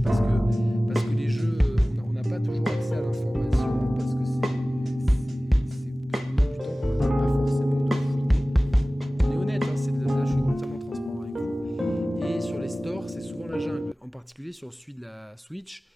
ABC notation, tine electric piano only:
X:1
M:4/4
L:1/16
Q:"Swing 16ths" 1/4=69
K:Gdor
V:1 name="Tine electric piano"
z8 z2 [DG] [FB] [Gc] [FB]2 [DG]- | [DG] z12 [Ad] [Gc] [EA]- | [EA] z12 z3 | [A,F]2 [B,G]2 [DB]2 [F,A,B,Ec]2 [Fd]6 [DB]2 |]
V:2 name="Tine electric piano"
[A,,B,,G,A,F]6 z8 z2 | [C,A,=B,G]6 z8 z2 | [_D,B,CG_A]6 z4 [D,B,CA]4 [D,B,CA]2 | z16 |]